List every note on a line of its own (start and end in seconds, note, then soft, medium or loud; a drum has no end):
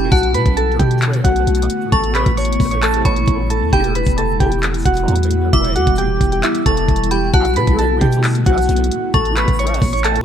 0.00 0.10 E1 loud
0.00 0.10 C#4 medium
0.00 0.11 B5 medium
0.12 0.36 B1 loud
0.12 1.91 D3 medium
0.12 3.69 A3 medium
0.12 3.69 B3 medium
0.12 1.90 F#4 medium
0.12 0.31 F#4 medium
0.12 0.30 F#5 medium
0.12 1.43 A5 loud
0.12 kick loud
0.12 closed hi-hat medium
0.23 closed hi-hat medium
0.34 0.45 B2 loud
0.34 0.53 B4 medium
0.34 0.53 B5 medium
0.34 closed hi-hat medium
0.46 0.78 B1 loud
0.46 kick loud
0.46 closed hi-hat medium
0.57 0.76 A4 medium
0.57 0.75 A5 medium
0.57 closed hi-hat medium
0.79 1.23 B2 loud
0.79 0.98 G4 medium
0.79 0.98 G5 medium
0.79 kick medium
0.79 closed hi-hat medium
0.91 closed hi-hat medium
1.02 clap loud
1.02 closed hi-hat medium
1.13 closed hi-hat medium
1.24 1.46 B1 loud
1.24 1.88 F#4 medium
1.24 1.88 F#5 medium
1.24 kick loud
1.24 closed hi-hat loud
1.36 closed hi-hat medium
1.47 1.69 B1 loud
1.47 closed hi-hat medium
1.55 closed hi-hat medium
1.62 closed hi-hat medium
1.70 closed hi-hat medium
1.92 2.25 A1 loud
1.92 3.71 C#3 medium
1.92 3.71 E4 medium
1.92 2.11 A4 medium
1.92 2.11 A5 medium
1.92 3.01 C#6 loud
1.92 kick loud
1.92 closed hi-hat medium
2.04 closed hi-hat medium
2.15 2.34 B4 medium
2.15 2.33 B5 medium
2.15 clap loud
2.15 closed hi-hat medium
2.26 2.59 A1 loud
2.26 kick loud
2.26 closed hi-hat medium
2.37 2.70 C#5 medium
2.37 2.69 C#6 medium
2.37 closed hi-hat medium
2.45 closed hi-hat medium
2.53 closed hi-hat medium
2.60 3.03 A1 loud
2.60 kick medium
2.60 open hi-hat medium
2.71 2.81 C#5 medium
2.71 2.80 C#6 medium
2.71 closed hi-hat medium
2.83 3.01 A4 medium
2.83 3.01 A5 loud
2.83 clap loud
2.83 closed hi-hat medium
2.94 closed hi-hat medium
3.05 3.27 A1 loud
3.05 3.48 C#5 medium
3.05 3.69 B5 medium
3.05 3.47 C#6 medium
3.05 kick loud
3.05 closed hi-hat loud
3.16 closed hi-hat medium
3.28 3.63 A1 loud
3.28 kick loud
3.28 closed hi-hat medium
3.50 3.69 A4 medium
3.50 3.69 A5 medium
3.50 closed hi-hat medium
3.61 3.72 E2 loud
3.73 4.05 E1 loud
3.73 7.30 E3 medium
3.73 7.30 G3 medium
3.73 9.10 B3 medium
3.73 5.51 E4 medium
3.73 3.92 G4 medium
3.73 3.91 G5 loud
3.73 5.04 B5 loud
3.73 kick loud
3.73 closed hi-hat medium
3.84 closed hi-hat medium
3.95 4.14 B4 medium
3.95 4.14 B5 medium
3.95 closed hi-hat medium
4.06 4.39 E1 loud
4.06 kick medium
4.06 closed hi-hat medium
4.18 4.37 A4 medium
4.18 4.36 A5 medium
4.18 closed hi-hat medium
4.40 4.84 E1 loud
4.40 4.59 G4 medium
4.40 4.59 G5 medium
4.40 kick medium
4.40 closed hi-hat medium
4.52 closed hi-hat medium
4.63 clap loud
4.63 closed hi-hat medium
4.74 closed hi-hat medium
4.85 5.07 E1 loud
4.85 5.50 F#4 medium
4.85 5.49 F#5 medium
4.85 kick loud
4.85 closed hi-hat loud
4.97 closed hi-hat medium
5.08 5.51 E2 loud
5.08 closed hi-hat medium
5.16 closed hi-hat medium
5.23 closed hi-hat medium
5.31 closed hi-hat medium
5.53 5.77 E1 loud
5.53 9.10 E4 medium
5.53 5.72 E4 medium
5.53 5.72 E5 medium
5.53 6.62 D6 loud
5.53 kick loud
5.53 closed hi-hat medium
5.64 closed hi-hat medium
5.76 5.86 E2 loud
5.76 5.95 F#4 medium
5.76 5.94 F#5 medium
5.76 closed hi-hat medium
5.87 6.19 E1 loud
5.87 kick loud
5.87 closed hi-hat medium
5.98 6.30 G4 medium
5.98 6.30 G5 medium
5.98 closed hi-hat medium
6.21 6.42 E1 loud
6.21 kick medium
6.21 closed hi-hat medium
6.32 6.42 G4 medium
6.32 6.41 G5 medium
6.32 closed hi-hat medium
6.43 6.62 E4 medium
6.43 6.62 E5 medium
6.43 clap loud
6.43 closed hi-hat medium
6.55 closed hi-hat medium
6.66 6.88 E1 loud
6.66 7.09 A4 medium
6.66 7.08 A5 medium
6.66 7.08 C#6 medium
6.66 kick loud
6.66 closed hi-hat loud
6.77 closed hi-hat medium
6.88 7.32 E1 loud
6.88 kick loud
6.88 closed hi-hat medium
6.96 closed hi-hat medium
7.04 closed hi-hat medium
7.11 7.30 G4 medium
7.11 7.30 G5 medium
7.11 7.32 B5 medium
7.11 closed hi-hat medium
7.33 7.58 B1 loud
7.33 9.12 D3 medium
7.33 10.21 A3 medium
7.33 7.53 F#4 medium
7.33 7.52 F#5 loud
7.33 8.65 A5 loud
7.33 kick loud
7.33 closed hi-hat medium
7.45 closed hi-hat medium
7.56 7.67 B2 loud
7.56 7.75 B4 medium
7.56 7.75 B5 medium
7.56 closed hi-hat medium
7.67 8.00 B1 loud
7.67 kick loud
7.67 closed hi-hat medium
7.79 7.98 A4 medium
7.79 7.97 A5 medium
7.79 closed hi-hat medium
8.01 8.45 B2 loud
8.01 8.20 G4 medium
8.01 8.20 G5 medium
8.01 kick medium
8.01 closed hi-hat medium
8.12 closed hi-hat medium
8.24 clap loud
8.24 closed hi-hat medium
8.35 closed hi-hat medium
8.46 8.68 B1 loud
8.46 9.10 F#4 medium
8.46 9.10 F#5 medium
8.46 kick loud
8.46 closed hi-hat loud
8.58 closed hi-hat medium
8.69 8.91 B1 loud
8.69 closed hi-hat medium
8.76 closed hi-hat medium
8.84 closed hi-hat medium
8.91 closed hi-hat medium
9.14 9.47 A1 loud
9.14 10.21 C#3 medium
9.14 10.21 B3 medium
9.14 10.21 E4 medium
9.14 9.33 A4 medium
9.14 9.32 A5 medium
9.14 10.21 C#6 loud
9.14 kick loud
9.14 closed hi-hat medium
9.25 closed hi-hat medium
9.37 9.56 B4 medium
9.37 9.55 B5 medium
9.37 clap loud
9.37 closed hi-hat medium
9.48 9.80 A1 loud
9.48 kick loud
9.48 closed hi-hat medium
9.59 9.91 C#5 medium
9.59 9.91 C#6 medium
9.59 closed hi-hat medium
9.67 closed hi-hat medium
9.74 closed hi-hat medium
9.82 10.21 A1 loud
9.82 kick medium
9.82 open hi-hat medium
9.93 10.03 C#5 medium
9.93 10.02 C#6 medium
9.93 closed hi-hat medium
10.04 10.21 A4 medium
10.04 10.21 A5 loud
10.04 clap loud
10.04 closed hi-hat medium
10.16 closed hi-hat medium